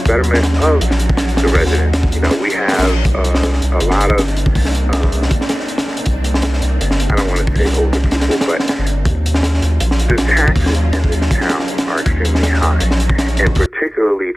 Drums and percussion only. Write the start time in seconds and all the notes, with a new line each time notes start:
0.05 kick, closed hi-hat
0.24 closed hi-hat
0.34 snare
0.43 snare, closed hi-hat
0.53 snare
0.62 closed hi-hat
0.81 closed hi-hat
0.91 snare
0.99 closed hi-hat
1.09 kick
1.17 snare, closed hi-hat
1.29 closed hi-hat
1.37 snare, closed hi-hat
1.47 snare, closed hi-hat
1.55 kick, open hi-hat
1.66 snare
1.75 closed hi-hat
1.93 snare, closed hi-hat
2.03 kick
2.12 closed hi-hat
2.23 snare
2.31 snare, closed hi-hat
2.41 snare
2.50 closed hi-hat
2.68 snare, closed hi-hat
2.73 snare, closed hi-hat
2.78 snare, closed hi-hat
2.82 snare, closed hi-hat
2.87 closed hi-hat
3.05 kick, closed hi-hat
3.24 closed hi-hat
3.35 snare
3.43 snare, closed hi-hat
3.53 snare
3.62 closed hi-hat
3.80 closed hi-hat
3.90 snare
4.00 closed hi-hat
4.10 kick
4.18 snare, closed hi-hat
4.28 closed hi-hat
4.37 closed hi-hat
4.46 kick
4.55 kick, open hi-hat
4.65 snare
4.75 closed hi-hat
4.93 snare, closed hi-hat
5.03 kick
5.12 closed hi-hat
5.22 snare
5.31 kick, closed hi-hat
5.41 snare
5.49 snare, closed hi-hat
5.59 snare
5.68 closed hi-hat
5.78 snare, closed hi-hat
5.87 snare
5.97 closed hi-hat
6.06 kick, closed hi-hat
6.24 closed hi-hat
6.34 snare
6.42 snare, closed hi-hat
6.53 snare
6.62 closed hi-hat
6.81 closed hi-hat
6.91 snare
7.00 closed hi-hat
7.10 kick
7.17 snare, closed hi-hat
7.28 closed hi-hat
7.36 closed hi-hat
7.47 kick
7.56 kick, open hi-hat
7.65 snare
7.74 closed hi-hat
7.93 snare, closed hi-hat
8.04 kick
8.11 snare, closed hi-hat
8.21 snare, closed hi-hat
8.30 snare, closed hi-hat
8.41 snare, closed hi-hat
8.49 closed hi-hat
8.60 snare
8.68 snare, closed hi-hat
8.87 closed hi-hat
9.05 kick, closed hi-hat
9.26 closed hi-hat
9.34 snare
9.43 snare, closed hi-hat
9.54 snare
9.62 closed hi-hat
9.80 closed hi-hat
9.91 snare
10.00 closed hi-hat
10.10 kick
10.18 snare, closed hi-hat
10.28 closed hi-hat
10.37 closed hi-hat
10.48 kick
10.56 kick, open hi-hat
10.66 snare
10.75 closed hi-hat
10.93 snare, closed hi-hat
11.04 kick
11.12 closed hi-hat
11.21 snare
11.31 kick, closed hi-hat
11.41 snare
11.49 snare, closed hi-hat
11.59 snare
11.68 closed hi-hat
11.78 snare, closed hi-hat
11.87 snare
11.98 closed hi-hat
12.06 kick, closed hi-hat
12.25 closed hi-hat
12.35 snare
12.43 snare, closed hi-hat
12.54 snare
12.62 closed hi-hat
12.80 closed hi-hat
12.91 snare
13.00 closed hi-hat
13.09 kick
13.18 snare, closed hi-hat
13.28 closed hi-hat
13.37 closed hi-hat
13.47 kick
13.55 kick, open hi-hat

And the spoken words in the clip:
betterment of the residents. You know, we have uh, a lot of um, I don't want to say older people, but the taxes in this town are extremely high, and particularly